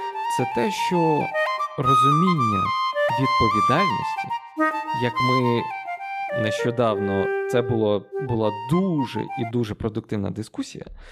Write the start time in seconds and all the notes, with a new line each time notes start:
0.00 A#5
0.14 A5
0.25 A#5
0.39 G5
0.52 A5
0.78 A#5
0.93 A5
1.21 G5
1.33 D#5
1.46 C6
1.59 D6
1.84 D#6
2.12 D6
2.26 C6
2.38 D6
2.52 D#6
2.65 C6
2.94 D5
3.09 A#5
3.23 C6
3.51 D6
3.77 C6
3.90 A#5
4.02 A5
4.17 G5
4.30 A#5
4.58 D#4
4.72 A5
4.87 A#5
5.15 C6
5.43 A#5
5.58 A5
5.71 G5
5.86 F5
5.98 G5
6.29 D5
6.58 A#4
6.89 G4
8.13 G4
8.28 A5
8.42 A#5
8.72 C6
8.98 A#5
9.16 A5
9.28 G5
9.42 F5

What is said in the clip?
це те, що розуміння відповідальності, як ми нещодавно це було, була дуже і дуже продуктивна дискусія